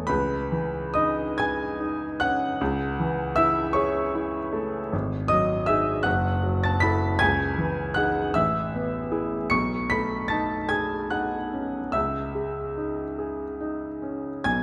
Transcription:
0.00 0.12 E3 medium
0.00 0.12 A3 medium
0.00 0.12 E4 medium
0.00 0.12 G#4 medium
0.00 0.12 C#5 medium
0.00 0.12 D#5 medium
0.00 0.12 C#6 medium
0.00 0.12 D#6 loud
0.07 2.56 C#2 medium
0.07 0.91 B4 medium
0.07 0.95 B5 medium
0.52 1.23 E3 medium
0.94 1.65 D#4 medium
0.94 1.36 D#5 medium
0.94 1.38 D#6 medium
1.38 2.05 G#4 medium
1.38 2.17 G#5 medium
1.38 2.20 G#6 medium
1.80 2.44 D#4 medium
2.20 2.61 C#4 medium
2.20 3.34 F#5 medium
2.20 3.37 F#6 loud
2.61 4.90 C#2 medium
3.00 3.61 E3 medium
3.36 4.00 E4 medium
3.36 3.73 E5 medium
3.36 3.75 E6 loud
3.73 4.39 G#4 medium
3.73 4.88 C#5 medium
3.73 4.92 C#6 medium
4.15 4.78 E4 medium
4.53 4.92 A3 medium
4.93 6.02 G#1 medium
5.28 5.90 F#3 medium
5.28 5.65 D#5 medium
5.28 5.67 D#6 loud
5.66 6.02 D#4 medium
5.66 6.02 G#4 medium
5.66 6.02 E5 medium
5.66 6.05 E6 medium
6.03 7.18 F#1 medium
6.03 6.59 F#5 medium
6.03 6.62 F#6 loud
6.44 7.06 F#3 medium
6.64 6.83 A5 medium
6.64 6.83 A6 medium
6.80 7.18 E4 medium
6.80 7.18 A4 medium
6.80 7.19 B5 medium
6.80 7.20 B6 loud
7.19 8.32 C#2 medium
7.19 7.93 G#5 medium
7.19 7.96 G#6 loud
7.58 8.19 E3 medium
7.94 8.31 D#4 soft
7.94 8.32 G#4 medium
7.94 8.32 F#5 medium
7.94 8.34 F#6 loud
8.34 9.48 A1 medium
8.34 9.47 E5 medium
8.34 9.51 E6 loud
8.74 9.36 B3 soft
9.12 9.47 E4 medium
9.12 9.47 G#4 medium
9.50 11.90 B1 medium
9.50 9.88 C#6 medium
9.50 9.90 C#7 loud
9.90 10.56 A3 medium
9.90 10.29 B5 medium
9.90 10.31 B6 loud
10.28 10.96 D#4 medium
10.28 10.68 A5 medium
10.28 10.70 A6 medium
10.69 11.36 G#4 soft
10.69 11.08 G#5 medium
10.69 11.11 G#6 medium
11.10 11.78 D#4 soft
11.10 11.90 F#5 medium
11.10 11.93 F#6 medium
11.53 11.94 C#4 soft
11.92 14.41 C#2 medium
11.92 14.40 E5 medium
11.92 14.44 E6 medium
12.35 13.02 G#3 soft
12.77 13.44 D#4 soft
13.19 13.85 G#4 soft
13.60 14.28 D#4 soft
14.02 14.45 C#4 soft
14.44 14.62 B1 medium
14.44 14.62 G#5 medium
14.44 14.62 G#6 loud

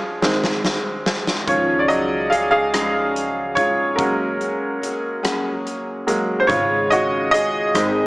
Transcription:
0.00 0.17 F3 soft
0.00 0.18 G#3 soft
0.00 0.18 C#4 soft
0.00 0.18 G#4 medium
0.00 0.18 F5 medium
0.21 1.43 D#3 soft
0.21 1.44 G#3 soft
0.21 1.44 C4 soft
0.21 snare medium
0.44 snare medium
0.65 snare medium
1.06 snare medium
1.27 snare medium
1.47 3.98 C#2 medium
1.47 2.31 C#3 medium
1.47 2.03 D#3 soft
1.47 2.31 F3 medium
1.47 2.03 F3 soft
1.47 2.31 G#3 medium
1.47 2.03 C#4 soft
1.47 2.32 C#4 medium
1.47 2.32 D#4 medium
1.47 1.80 F4 medium
1.47 2.33 G#4 medium
1.47 1.84 C#5 medium
1.47 kick medium
1.47 closed hi-hat medium
1.79 1.88 D5 medium
1.88 1.98 F#3 medium
1.88 1.98 D#5 medium
1.88 closed hi-hat soft
2.30 2.73 G#3 soft
2.30 2.73 C#4 soft
2.30 2.72 D#4 soft
2.30 2.50 G#4 medium
2.30 2.72 G#4 medium
2.30 2.49 F5 medium
2.30 closed hi-hat medium
2.51 3.52 G#4 medium
2.51 3.59 F5 medium
2.73 3.57 C#3 soft
2.73 3.57 F3 soft
2.73 3.58 G#3 soft
2.73 3.58 C#4 medium
2.73 3.56 D#4 soft
2.73 3.56 G#4 medium
2.73 cross-stick medium
2.73 closed hi-hat medium
3.16 closed hi-hat soft
3.55 3.99 G#3 soft
3.55 3.98 C#4 soft
3.55 3.99 D#4 soft
3.55 3.95 F4 medium
3.55 3.98 G#4 soft
3.55 3.99 C#5 medium
3.55 kick medium
3.55 closed hi-hat medium
3.96 6.45 F#1 medium
3.96 5.19 F#3 soft
3.96 4.82 F#3 medium
3.96 5.19 G#3 soft
3.96 5.20 A#3 soft
3.96 4.81 A#3 medium
3.96 5.20 C#4 soft
3.96 4.82 C#4 medium
3.96 4.82 F#4 medium
3.96 5.19 A#4 medium
3.96 kick medium
3.96 closed hi-hat medium
4.00 4.84 G#4 medium
4.41 closed hi-hat soft
4.82 5.23 A#3 soft
4.82 5.22 C#4 soft
4.82 5.22 F#4 medium
4.82 5.22 G#4 medium
4.82 closed hi-hat medium
5.23 6.08 F#3 medium
5.23 6.08 A#3 medium
5.23 6.07 C#4 medium
5.23 6.07 F#4 medium
5.23 6.07 G#4 medium
5.23 cross-stick medium
5.23 closed hi-hat medium
5.66 closed hi-hat soft
6.07 6.45 F#3 soft
6.07 6.45 G#3 soft
6.07 6.45 A#3 soft
6.07 6.48 C#4 soft
6.07 6.50 F#4 soft
6.07 6.49 G#4 soft
6.07 closed hi-hat medium
6.40 6.48 C5 medium
6.47 7.71 G#1 medium
6.47 7.33 G#2 medium
6.47 7.70 C#3 soft
6.47 7.33 C#3 medium
6.47 7.71 G#3 soft
6.47 7.33 G#3 medium
6.47 7.71 C#4 soft
6.47 7.33 C#4 medium
6.47 6.88 F4 medium
6.47 7.33 F4 medium
6.47 7.35 G#4 medium
6.47 6.87 C#5 medium
6.47 kick medium
6.47 closed hi-hat medium
6.90 7.31 F#4 medium
6.90 7.30 D#5 medium
6.90 closed hi-hat soft
7.31 7.75 G#3 medium
7.31 7.75 C#4 soft
7.31 7.75 F4 medium
7.31 8.06 G#4 medium
7.31 8.06 D#5 loud
7.31 closed hi-hat medium
7.35 7.74 G#4 medium
7.74 8.06 G#1 medium
7.74 8.06 G#2 medium
7.74 8.06 D#3 soft
7.74 8.06 G#3 soft
7.74 8.06 G#3 medium
7.74 8.06 C4 medium
7.74 8.06 C4 soft
7.74 8.06 D#4 medium
7.74 8.06 G#4 medium
7.74 cross-stick medium
7.74 closed hi-hat medium

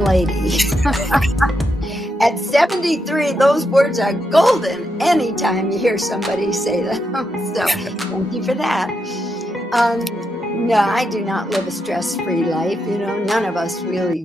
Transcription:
0.00 1.79 F#3 medium
0.00 1.79 G#3 medium
0.00 1.78 B3 medium
0.00 1.79 D#4 medium
0.00 1.79 F#4 medium
0.00 1.79 G#4 medium
0.00 1.79 B4 medium
0.06 0.70 G#1 loud
0.06 kick loud
0.06 closed hi-hat medium
0.28 0.49 G#4 medium
0.50 closed hi-hat medium
0.72 0.96 G#1 loud
0.72 kick medium
0.94 1.15 F#1 loud
0.94 clap loud
0.94 closed hi-hat medium
1.16 1.37 G#1 loud
1.16 kick loud
1.38 1.59 G#1 loud
1.38 closed hi-hat medium
1.49 cross-stick medium
1.60 1.82 G#1 loud
1.60 kick medium
1.60 closed hi-hat medium
1.83 5.32 F3 medium
1.83 12.37 G#3 medium
1.83 8.85 B3 medium
1.83 5.32 B3 medium
1.83 3.57 C#4 medium
1.83 5.32 F4 medium
1.83 5.32 G#4 medium
1.83 2.45 G#4 medium
1.83 5.32 C#5 medium
2.49 2.69 B4 medium
2.70 3.32 A#4 medium
2.70 clap loud
3.37 3.58 G#4 medium
3.59 8.84 D#4 medium
3.81 4.02 A#4 medium
4.47 clap loud
5.13 5.34 G#4 medium
5.35 8.85 F#3 medium
5.35 8.85 G#3 medium
5.35 8.85 F#4 medium
5.35 5.98 F#4 loud
5.35 7.10 G#4 medium
5.35 8.85 B4 medium
6.02 6.23 A#4 medium
6.23 6.85 G#4 medium
6.23 clap loud
6.91 7.11 F#4 medium
7.12 8.87 F#4 medium
7.34 7.55 G#4 medium
8.00 clap loud
8.88 12.38 F3 medium
8.88 12.38 B3 medium
8.88 14.13 B3 medium
8.88 12.38 C#4 medium
8.88 12.38 F4 medium
8.88 10.63 G#4 medium
8.88 9.51 G#4 medium
8.88 10.63 C#5 medium
9.55 9.75 B4 medium
9.76 10.38 A#4 medium
9.76 clap loud
10.43 10.64 G#4 medium
10.65 14.13 B4 medium
10.65 12.39 A#5 medium
10.87 11.08 A#4 medium
11.53 clap loud
12.19 12.40 G#4 medium
12.41 14.13 F#3 medium
12.41 14.13 G#3 medium
12.41 14.13 D#4 medium
12.41 14.13 F#4 medium
12.41 13.03 F#4 loud
12.41 14.13 G#4 medium
13.08 13.28 A#4 medium
13.29 13.91 G#4 medium
13.29 clap loud
13.97 14.13 F#4 medium

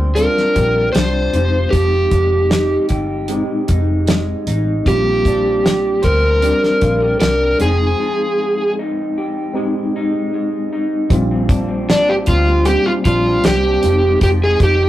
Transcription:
0.00 0.24 D2 medium
0.00 0.16 G3 medium
0.00 1.42 A#3 medium
0.00 0.17 C4 medium
0.00 0.14 D4 medium
0.00 0.18 D4 medium
0.00 0.19 F4 medium
0.00 0.55 G4 medium
0.00 3.28 C5 medium
0.15 1.23 G3 medium
0.15 1.24 C4 medium
0.15 0.94 D4 medium
0.15 1.24 D4 medium
0.15 1.25 F4 medium
0.15 0.92 A#4 medium
0.15 closed hi-hat medium
0.37 snare soft
0.55 0.87 A#1 loud
0.55 1.75 G4 medium
0.55 kick medium
0.55 closed hi-hat medium
0.92 1.26 C2 medium
0.92 1.42 D4 medium
0.92 1.74 C5 medium
0.92 snare loud
0.92 closed hi-hat medium
1.33 1.65 F1 medium
1.33 1.71 F3 medium
1.33 2.58 G#3 medium
1.33 2.59 C4 medium
1.33 2.59 D#4 medium
1.33 2.59 G4 medium
1.33 closed hi-hat medium
1.71 2.04 F1 medium
1.71 5.22 F3 medium
1.71 2.85 G4 medium
1.71 kick medium
1.71 closed hi-hat medium
2.11 2.74 F1 medium
2.11 3.27 G#3 soft
2.11 kick medium
2.11 closed hi-hat medium
2.50 3.67 D#4 medium
2.50 snare loud
2.50 closed hi-hat medium
2.89 3.37 G1 medium
2.89 5.64 G4 medium
2.89 kick medium
2.89 closed hi-hat medium
3.28 4.06 G#3 medium
3.28 4.36 G#3 medium
3.28 4.36 C4 medium
3.28 4.37 D#4 medium
3.28 4.37 G4 medium
3.28 closed hi-hat medium
3.68 4.31 F1 medium
3.68 4.46 D#4 medium
3.68 kick medium
3.68 closed hi-hat medium
4.07 4.86 G#3 medium
4.07 snare loud
4.07 closed hi-hat medium
4.47 4.78 A1 medium
4.47 4.94 D#4 medium
4.47 closed hi-hat medium
4.85 5.99 A#1 loud
4.85 5.92 G3 medium
4.85 7.67 A#3 medium
4.85 5.93 C4 medium
4.85 5.93 D4 medium
4.85 5.94 F4 medium
4.85 6.07 G4 medium
4.85 kick medium
4.85 closed hi-hat medium
5.25 6.41 D4 soft
5.25 kick medium
5.25 closed hi-hat medium
5.64 6.82 G4 medium
5.64 snare loud
5.64 closed hi-hat medium
6.02 6.50 D2 medium
6.02 7.19 A#4 loud
6.02 9.52 C5 medium
6.02 kick medium
6.02 closed hi-hat medium
6.42 7.49 G3 medium
6.42 7.49 C4 medium
6.42 7.20 D4 medium
6.42 7.49 D4 medium
6.42 7.50 G4 medium
6.42 closed hi-hat medium
6.63 snare soft
6.81 7.13 A#1 loud
6.81 7.02 F4 medium
6.81 kick medium
6.81 closed hi-hat medium
7.02 7.68 G4 soft
7.20 7.52 C2 medium
7.20 7.68 D4 medium
7.20 7.56 A#4 loud
7.20 snare loud
7.20 closed hi-hat medium
7.59 7.91 F1 loud
7.59 7.99 F3 medium
7.59 8.84 G#3 medium
7.59 8.84 C4 medium
7.59 8.85 D#4 medium
7.59 8.73 G#4 medium
7.59 8.85 G5 medium
7.59 closed hi-hat medium
7.99 11.49 F3 medium
8.40 9.55 G#3 medium
8.79 9.95 D#4 medium
9.18 11.49 G4 medium
9.53 10.60 G#3 medium
9.53 10.33 G#3 medium
9.53 10.61 C4 medium
9.53 10.61 D#4 medium
9.53 10.62 G4 medium
9.96 10.71 D#4 medium
10.34 11.19 G#3 medium
10.73 11.19 D#4 medium
11.10 12.23 A#1 loud
11.10 12.65 A#2 medium
11.10 12.17 G3 medium
11.10 12.17 C4 medium
11.10 12.17 D4 medium
11.10 12.18 F4 medium
11.10 kick loud
11.10 closed hi-hat medium
11.31 11.68 C4 medium
11.49 12.07 D4 medium
11.49 kick loud
11.49 closed hi-hat medium
11.68 12.27 C4 medium
11.89 12.47 G3 medium
11.89 12.09 D4 medium
11.89 snare loud
11.89 closed hi-hat medium
12.08 13.05 D4 medium
12.08 12.14 G4 medium
12.26 12.74 D2 medium
12.26 12.86 C4 medium
12.26 12.67 F4 medium
12.26 kick medium
12.26 closed hi-hat medium
12.47 13.47 G3 medium
12.65 13.91 A#2 medium
12.65 13.73 G3 medium
12.65 13.73 C4 medium
12.65 13.73 D4 medium
12.65 12.86 G4 medium
12.65 13.73 G4 medium
12.65 closed hi-hat medium
12.86 13.25 C4 medium
12.86 12.91 F4 medium
13.05 13.36 A#1 medium
13.05 13.64 D4 medium
13.05 13.46 F4 medium
13.05 kick medium
13.05 closed hi-hat medium
13.25 14.44 C4 medium
13.44 13.75 C2 medium
13.44 14.04 G3 medium
13.44 14.18 G4 medium
13.44 snare loud
13.44 closed hi-hat loud
13.66 13.92 D4 medium
13.81 14.14 F1 loud
13.81 14.24 F3 medium
13.81 14.88 G#3 medium
13.81 14.88 C4 medium
13.81 14.88 D#4 medium
13.81 14.88 G4 medium
13.81 closed hi-hat medium
14.04 14.88 G#3 medium
14.21 14.53 F1 medium
14.21 14.88 F3 medium
14.21 14.28 G4 medium
14.21 kick medium
14.21 closed hi-hat medium
14.44 14.81 D#4 medium
14.44 14.62 G#4 medium
14.60 14.88 F1 medium
14.60 14.88 G4 medium
14.60 kick medium
14.60 closed hi-hat medium
14.82 14.88 D#4 medium

